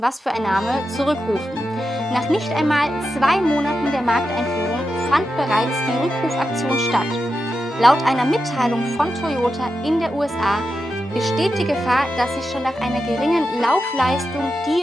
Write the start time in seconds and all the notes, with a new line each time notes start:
0.32 F2 A3 A4
0.52 C4 C5 A#5
0.73 A3 A4 A5
0.94 C4 C5 G5
1.14 A3 A4 F5
1.36 C4 C5 G5
1.56 A2 A3 A4 A5
1.77 C4 C5 F5
1.99 A3 A4
2.20 C4 C5
2.30 E5
2.41 A3 A4 D5
2.61 C4 C5
2.82 D2 F4 A4
3.03 D4 F4 G5
3.23 F4 A4 F5
3.43 D4 F4 E5
3.64 F4 A4 D5
3.85 D4 F4 E5
4.05 F2 F4 A4 F5
4.25 D4 F4 D5
4.45 F4 A4
4.66 D4 F4
4.78 C5
4.86 F4 A4 A#4
5.06 D4 F4 A4
5.26 C3 C4 A4
5.47 E4 C5 A5
5.67 C4 A4 G5
5.88 E4 C5 F5
6.07 C4 A4 E5
6.28 E4 C5 F5
6.49 A#2 D4 G4
6.69 F4 A#4 D6
6.89 D4 G4 C6
7.10 F4 A#4 A#5
7.31 D4 G4 A5
7.51 F4 A#4 A#5
7.72 C3 E4 G4
7.93 A5
8.14 D3 D4 F4 G5
8.35 F5
8.57 C3 A#3 G4 E5
8.78 G5
8.99 F2 A3 F4 G5
9.42 A3 F4 F5
10.27 E2 E4 A4 E5
10.70 G4
10.90 G2 G4 G5
11.10 A2 A4 C5 A5
11.52 G2 G4 B4 G5
11.73 F2 F4 F5
11.93 E2 E4 C5 E5
12.75 D2 D5 F5
13.17 D4 A4
13.38 A5
13.59 D4 B5
13.98 F2 F4 A5
14.19 G5
14.39 D4 A4 F5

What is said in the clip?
was für ein Name, zurückrufen. Nach nicht einmal zwei Monaten der Markteinführung fand bereits die Rückrufaktion statt. Laut einer Mitteilung von Toyota in der USA besteht die Gefahr, dass sich schon nach einer geringen Laufleistung die